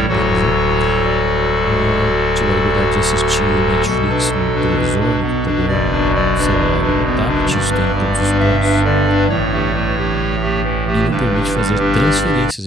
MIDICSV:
0, 0, Header, 1, 2, 480
1, 0, Start_track
1, 0, Tempo, 946372
1, 42, Time_signature, 4, 2, 24, 8
1, 1961, Tempo, 904977
1, 6545, End_track
2, 0, Start_track
2, 0, Title_t, "Pipe organ"
2, 0, Program_c, 0, 19
2, 44, Note_on_c, 0, 26, 49
2, 44, Note_on_c, 0, 38, 48
2, 44, Note_on_c, 0, 54, 41
2, 44, Note_on_c, 0, 73, 73
2, 45, Note_on_c, 0, 66, 37
2, 45, Note_on_c, 0, 69, 42
2, 513, Note_off_c, 0, 73, 0
2, 528, Note_on_c, 0, 74, 60
2, 1468, Note_off_c, 0, 74, 0
2, 1943, Note_off_c, 0, 26, 0
2, 1943, Note_off_c, 0, 38, 0
2, 1943, Note_off_c, 0, 54, 0
2, 1943, Note_off_c, 0, 66, 0
2, 1943, Note_off_c, 0, 69, 0
2, 1964, Note_on_c, 0, 35, 63
2, 1965, Note_on_c, 0, 47, 57
2, 1967, Note_on_c, 0, 69, 84
2, 2079, Note_on_c, 0, 71, 48
2, 2081, Note_on_c, 0, 62, 43
2, 2185, Note_off_c, 0, 71, 0
2, 2186, Note_off_c, 0, 62, 0
2, 2209, Note_on_c, 0, 54, 54
2, 2316, Note_off_c, 0, 54, 0
2, 2323, Note_on_c, 0, 62, 50
2, 2326, Note_on_c, 0, 71, 49
2, 2425, Note_off_c, 0, 71, 0
2, 2435, Note_off_c, 0, 69, 0
2, 2436, Note_on_c, 0, 71, 72
2, 2530, Note_off_c, 0, 62, 0
2, 2551, Note_off_c, 0, 71, 0
2, 2562, Note_on_c, 0, 62, 46
2, 2562, Note_on_c, 0, 71, 53
2, 2667, Note_off_c, 0, 62, 0
2, 2667, Note_off_c, 0, 71, 0
2, 2685, Note_on_c, 0, 59, 53
2, 2794, Note_off_c, 0, 59, 0
2, 2806, Note_on_c, 0, 62, 46
2, 2806, Note_on_c, 0, 71, 48
2, 2910, Note_off_c, 0, 62, 0
2, 2911, Note_off_c, 0, 71, 0
2, 2925, Note_on_c, 0, 74, 91
2, 2926, Note_on_c, 0, 42, 52
2, 2927, Note_on_c, 0, 30, 56
2, 3051, Note_on_c, 0, 71, 53
2, 3052, Note_on_c, 0, 62, 52
2, 3133, Note_off_c, 0, 74, 0
2, 3154, Note_off_c, 0, 71, 0
2, 3155, Note_off_c, 0, 62, 0
2, 3173, Note_on_c, 0, 74, 94
2, 3176, Note_on_c, 0, 54, 44
2, 3282, Note_off_c, 0, 54, 0
2, 3292, Note_on_c, 0, 62, 50
2, 3294, Note_on_c, 0, 71, 50
2, 3378, Note_off_c, 0, 74, 0
2, 3397, Note_off_c, 0, 71, 0
2, 3408, Note_on_c, 0, 71, 88
2, 3498, Note_off_c, 0, 62, 0
2, 3520, Note_off_c, 0, 71, 0
2, 3529, Note_on_c, 0, 62, 49
2, 3531, Note_on_c, 0, 71, 52
2, 3633, Note_off_c, 0, 62, 0
2, 3634, Note_off_c, 0, 71, 0
2, 3648, Note_on_c, 0, 59, 51
2, 3758, Note_off_c, 0, 59, 0
2, 3772, Note_on_c, 0, 62, 52
2, 3773, Note_on_c, 0, 71, 58
2, 3870, Note_off_c, 0, 42, 0
2, 3871, Note_off_c, 0, 30, 0
2, 3873, Note_off_c, 0, 35, 0
2, 3874, Note_off_c, 0, 47, 0
2, 3874, Note_off_c, 0, 62, 0
2, 3875, Note_off_c, 0, 71, 0
2, 3885, Note_on_c, 0, 43, 66
2, 3885, Note_on_c, 0, 74, 91
2, 3888, Note_on_c, 0, 31, 61
2, 4000, Note_on_c, 0, 62, 45
2, 4001, Note_on_c, 0, 71, 52
2, 4107, Note_off_c, 0, 62, 0
2, 4108, Note_off_c, 0, 71, 0
2, 4121, Note_on_c, 0, 55, 57
2, 4232, Note_off_c, 0, 55, 0
2, 4246, Note_on_c, 0, 62, 54
2, 4249, Note_on_c, 0, 71, 57
2, 4352, Note_off_c, 0, 74, 0
2, 4362, Note_on_c, 0, 76, 99
2, 4451, Note_off_c, 0, 62, 0
2, 4453, Note_off_c, 0, 71, 0
2, 4484, Note_on_c, 0, 71, 61
2, 4485, Note_on_c, 0, 62, 51
2, 4569, Note_off_c, 0, 76, 0
2, 4588, Note_off_c, 0, 62, 0
2, 4588, Note_off_c, 0, 71, 0
2, 4603, Note_on_c, 0, 50, 58
2, 4604, Note_on_c, 0, 74, 107
2, 4713, Note_off_c, 0, 50, 0
2, 4722, Note_on_c, 0, 71, 52
2, 4723, Note_on_c, 0, 62, 49
2, 4809, Note_off_c, 0, 74, 0
2, 4823, Note_off_c, 0, 43, 0
2, 4824, Note_off_c, 0, 31, 0
2, 4826, Note_off_c, 0, 71, 0
2, 4827, Note_off_c, 0, 62, 0
2, 4841, Note_on_c, 0, 45, 62
2, 4841, Note_on_c, 0, 73, 91
2, 4844, Note_on_c, 0, 33, 67
2, 4965, Note_on_c, 0, 57, 55
2, 4965, Note_on_c, 0, 67, 56
2, 5066, Note_off_c, 0, 57, 0
2, 5067, Note_off_c, 0, 67, 0
2, 5077, Note_on_c, 0, 57, 51
2, 5187, Note_off_c, 0, 57, 0
2, 5202, Note_on_c, 0, 57, 55
2, 5203, Note_on_c, 0, 67, 56
2, 5404, Note_off_c, 0, 57, 0
2, 5404, Note_off_c, 0, 67, 0
2, 5440, Note_on_c, 0, 57, 51
2, 5440, Note_on_c, 0, 67, 55
2, 5534, Note_off_c, 0, 73, 0
2, 5541, Note_off_c, 0, 57, 0
2, 5541, Note_off_c, 0, 67, 0
2, 5554, Note_on_c, 0, 52, 56
2, 5663, Note_off_c, 0, 52, 0
2, 5677, Note_on_c, 0, 57, 54
2, 5677, Note_on_c, 0, 67, 56
2, 5774, Note_off_c, 0, 45, 0
2, 5775, Note_off_c, 0, 33, 0
2, 5780, Note_off_c, 0, 57, 0
2, 5780, Note_off_c, 0, 67, 0
2, 5801, Note_on_c, 0, 43, 67
2, 5802, Note_on_c, 0, 31, 76
2, 5802, Note_on_c, 0, 71, 98
2, 5921, Note_on_c, 0, 62, 53
2, 5924, Note_on_c, 0, 67, 56
2, 6023, Note_off_c, 0, 62, 0
2, 6025, Note_off_c, 0, 67, 0
2, 6042, Note_on_c, 0, 55, 58
2, 6149, Note_off_c, 0, 55, 0
2, 6163, Note_on_c, 0, 62, 57
2, 6164, Note_on_c, 0, 67, 65
2, 6269, Note_off_c, 0, 71, 0
2, 6291, Note_on_c, 0, 74, 102
2, 6367, Note_off_c, 0, 62, 0
2, 6367, Note_off_c, 0, 67, 0
2, 6409, Note_on_c, 0, 62, 59
2, 6411, Note_on_c, 0, 67, 60
2, 6508, Note_off_c, 0, 62, 0
2, 6509, Note_off_c, 0, 67, 0
2, 6528, Note_on_c, 0, 50, 62
2, 6545, Note_off_c, 0, 31, 0
2, 6545, Note_off_c, 0, 43, 0
2, 6545, Note_off_c, 0, 50, 0
2, 6545, Note_off_c, 0, 74, 0
2, 6545, End_track
0, 0, End_of_file